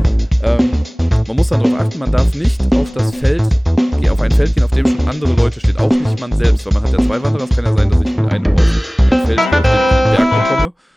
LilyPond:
<<
  \new Staff \with { instrumentName = "Clean electric guitar" } { \time 4/4 \key a \minor \tempo 4 = 112 r1 | r1 | r1 | r1 |
r4. <g c' e' b'>8 <g c' e' b'>16 <g c' e' b'>8 r8 <g c' e' c''>8 <g c' e' b'>16 | }
  \new Staff \with { instrumentName = "Tenor saxophone" } { \time 4/4 \key a \minor r1 | r1 | r1 | r1 |
r4 c'8 e'16 d'16 c'4 e'4 | }
  \new Staff \with { instrumentName = "Analog synth bass" } { \clef bass \time 4/4 \key a \minor a,,8 r16 c,16 d,16 d,16 r16 e,16 a,16 r16 a,16 a,16 r16 a,16 r16 gis,,16 | a,,16 r8 c,16 a,,16 r16 a,16 r16 a,16 a,16 r16 e,16 r16 d,16 g,,16 gis,,16 | a,,8 r16 c,16 d,16 d,16 r16 e,16 a,16 r16 a,16 a,16 r16 a,16 r16 gis,,16 | a,,16 r8 c,16 a,,16 r16 a,16 r8 a,16 g,16 e,16 r16 a,16 r16 gis,,16 |
a,,8 r16 c,16 d,16 d,16 r16 e,16 a,16 r16 a,16 a,16 r16 a,16 r16 gis,,16 | }
  \new DrumStaff \with { instrumentName = "Drums" } \drummode { \time 4/4 <hh bd>16 hh16 <hh bd>16 hh16 sn16 <hh sn>16 hh16 <hh sn>16 <hh bd>16 hh16 <hh bd>16 hh16 sn16 hh16 hh16 hh16 | <hh bd>16 hh16 <hh bd>16 hh16 sn16 hh16 hh16 <hh sn>16 <hh bd>16 hh16 <hh bd>16 hh16 sn16 hh16 <hh bd>16 hh16 | <hh bd>16 hh16 <hh bd>16 hh16 sn16 <hh sn>16 hh16 <hh sn>16 <hh bd>16 hh16 <hh bd>16 hh16 sn16 hh16 hh16 hh16 | <hh bd>16 hh16 <hh bd>16 hh16 sn16 <hh sn>16 hh16 <hh sn>16 <hh bd>16 hh16 <hh bd>16 <hh bd>16 sn16 tommh16 toml16 tomfh16 |
<cymc bd>16 hh16 hh16 <hh bd>16 sn16 hh16 hh16 hh16 <hh bd>16 hh16 <hh bd>16 hh16 sn16 hh16 hh16 hh16 | }
>>